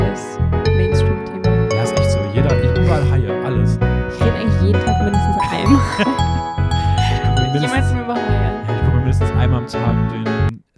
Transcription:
Already playing: B4
0.00 G#3 B3 D#4 F#4 G#4
0.39 E1
0.52 G#3 B3 D#4 F#4 G#4
0.65 F#1 A4
0.92 F#1 F#3 A3 C#4 F#4 A4
1.44 A1 F#3 A3 C#4 F#4 A4
1.71 C#5
1.84 F#3 A3 C#4 F#4 G#4
1.97 F#1 C#5
2.36 A1 F#3 A3 C#4 F#4 A4
2.49 F#1 F#3 B3 D#4 F#4 B4
2.63 E1
2.76 F#1 F#4
3.03 F#1
3.29 F#3 B3 D#4 F#4 C#5
3.55 A1
3.81 B1 F#3 B3 D#4 F#4 B4
4.08 muted fingered electric bass stroke
4.21 F#1 F#3 B3 D#4 F#4 C#5
4.47 F#1
4.60 F#2
4.73 F#3 B3 D#4 F#4 B4
4.87 E1 F#5
5.00 B3 E4 G#4 B4
5.13 E1 G#5
5.40 B5
5.52 B3 E4 G#4 C#5
5.66 F#1 C#6
5.92 B5
6.05 B3 E4 G#4 C#5
6.19 E1 G#5
6.57 F#1 B3 E4 G#4 B4
6.71 E1 G#5
6.84 F#1
6.97 G#1 F#5
7.10 B3 D#4 F#4 G#4
7.24 G#1
7.37 F#5
7.63 B3 D#4 F#4 B4
7.76 F#1
8.15 B3 D#4 F#4 G#4
8.29 G#1
8.68 B3 D#4 F#4 G#4
8.81 E1
9.08 F#1
9.21 A3 C#4 F#4 A4
9.34 F#1
9.73 A3 C#4 F#4 A4
9.87 A1
10.26 A3 C#4 F#4 G#4
10.39 F#1

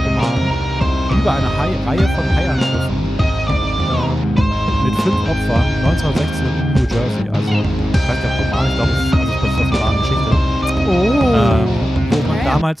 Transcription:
Already playing: C2 C3 D#5
0.06 muted overdriven electric guitar stroke
0.20 C3 G3 C4 D#4 A#4, snare
0.37 floor tom
0.50 C2 C3 G3 C4 D#4 A#4
0.79 C2 C3 G3 C4 D#4 C5, kick, floor tom
1.09 C2 D#5, kick, floor tom, mid tom
1.24 G3 C4 D#4
1.39 G1 C3 G3 C4 D#4, floor tom
1.70 C3 G3 C4 D#4
1.85 muted overdriven electric guitar stroke
1.98 C2 G5, kick, floor tom
2.14 G3 C4 D#4
2.28 C2 C3 G3 C4 D#4, kick, floor tom
2.45 muted overdriven electric guitar stroke
2.58 C3 G3 C4 D#4 F5, snare
2.74 floor tom
2.87 G1 C3 G3 C4 D#4
3.18 G#1 G#2 D#3 G#3 C4 D#4 D#5, kick, floor tom
3.48 G#1 D5, kick, floor tom, mid tom
3.63 G#3 C4 D#4
3.76 D#2 G#2 D#3 G#3 C4 D#4, floor tom
4.06 D#3 G#3 C4 D#4
4.23 muted overdriven electric guitar stroke
4.37 G#1 C5, kick, floor tom
4.51 G#3 C4 D#4
4.66 G#1 D#3 G#3 C4 D#4, kick, floor tom
4.83 muted overdriven electric guitar stroke
4.95 G#2 D#3 G#3 C4 D#4, snare
5.13 floor tom
5.24 G#1 D#3 G#3 C4 D#4 G5
5.54 G#1 G#2 D#3 G#3 C4 D#4, kick, floor tom
5.86 G#1, kick, floor tom, mid tom
6.00 G#3 C4 D#4
6.14 D#2 G#2 D#3 G#3 C4 D#4, snare, floor tom
6.44 D#3 G#3 C4 D#4, mid tom
6.61 muted overdriven electric guitar stroke
6.75 G#1, kick, snare
6.91 G#3 C4 D#4, snare
7.05 G#1 D#3 G#3 C4 D#4, high tom
7.20 muted overdriven electric guitar stroke, high tom
7.33 G#2 D#3 G#3 C4 D#4, mid tom
7.50 mid tom
7.64 G#1 D#3 G#3 C4 D#4, floor tom
7.79 floor tom
7.94 C2 C3 G3 C4 G5, kick, floor tom, crash
7.98 D#4
8.23 C2
8.39 floor tom
8.53 C2 C3 G3 C4 F5
8.57 D#4
8.83 C2 C3 G3 C4 D#4, floor tom, mid tom
8.99 muted overdriven electric guitar stroke
9.13 C2 D#5, kick, floor tom
9.29 G3 C4 D#4
9.42 C2 C3 G3 C4
9.47 D#4
9.58 muted overdriven electric guitar stroke, floor tom
9.71 C2 C3 D5, snare
9.75 G3 C4 D#4
9.87 floor tom
10.01 C2 C3 G3 C4
10.05 D#4
10.17 G3 C4 D#4, mid tom
10.31 C2 C3 G3 C4 D#4 C5, kick, floor tom
10.62 C2 D#5
10.77 floor tom
10.90 C2 C3 G3 C4 D#4
11.21 C2 C3 G3 C4 D#4, floor tom, mid tom
11.36 muted overdriven electric guitar stroke
11.51 C2, kick, floor tom
11.66 G3 C4 D#4
11.81 C2 C3 G3 C4 D#4
11.96 muted overdriven electric guitar stroke, floor tom
12.11 A#2 C3 G3 C4, snare
12.15 D#4
12.25 floor tom
12.41 C2 C3 G3 C4 D#4
12.56 D#4, mid tom

